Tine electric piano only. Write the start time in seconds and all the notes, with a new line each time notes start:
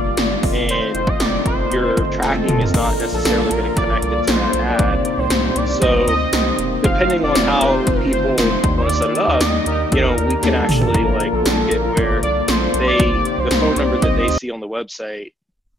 Already playing: G2 A#3 F4 G4 D5
0.17 A#3 F4 G4 D5
0.43 C4 F4 A4 D#5
0.94 C4 F4 A4 D#5
1.20 C4 F4 A4 D#5
1.46 C4 F4 A4 D#5
1.71 C4 F4 A4 C5
1.97 C4 F4 A4 D#5
2.22 C4 F4 A4 D#5
2.48 C4 F4 A4 D#5
2.74 A#2 A#3 D4 F4 A4 D5
2.99 A#3 D4 F4 A4 D5
3.25 A#3 D4 F4 A4 D5
3.51 A#3 D4 F4 A4 D5
3.76 A#3 D4 F4 A4 D5
4.02 A#3 D4 F4 A4 D5
4.28 A#3 D4 F4 A4 D5
4.53 A#3 D4 F4 A4 D5
4.79 C3 A#3 C4 D#4 G4 C5
5.04 A#3 C4 D#4 G4 C5
5.30 A#3 C4 D#4 G4 C5
5.56 A#3 C4 D#4 G4 C5
5.81 A#3 C4 D#4 G4 C5
6.07 A#3 C4 D#4 G4 C5
6.32 A#3 C4 D#4 G4 C5
6.58 A#3 C4 D#4 G4 C5
6.84 A3 C4 D#4 F4 C5
7.09 A3 C4 D#4 F4 C5
7.35 A3 C4 D#4 F4 C5
7.61 A3 C4 D#4 F4 C5
7.86 A3 C4 D#4 F4 C5
8.12 A3 C4 D#4 F4 C5
8.38 A3 C4 D#4 F4 C5
8.63 D#3 A#3 D4 D#4 G4 D5
9.15 A#3 D4 D#4 G4 D5
9.40 A#3 D4 D#4 G4 D5
9.66 A#3 D4 D#4 G4 D5
9.91 A#3 D4 D#4 G4 D5
10.17 A#3 D4 D#4 G4 D5
10.43 A#3 D4 D#4 G4 D5
10.68 A#3 D4 D#4 G4 D5
10.94 A#2 A#3 D4 F4 A4 D5
11.20 A#3 D4 F4 A4 D5
11.45 A#3 D4 F4 A4 D5
11.71 A#3 D4 F4 A4 D5
11.97 A#3 D4 F4 A4 D5
12.22 A#3 D4 F4 A4 D5
12.48 A#3 D4 F4 A4 D5
12.73 A#3 D4 F4 A4 D5
12.99 C3 A#3 C4 D#4 G4 C5
13.25 A#3 C4 D#4 G4 C5
13.50 A#3 C4 D#4 G4 C5
13.76 A#3 C4 D#4 G4 C5
14.02 A#3 C4 D#4 G4 C5
14.27 A#3 C4 D#4 G4 C5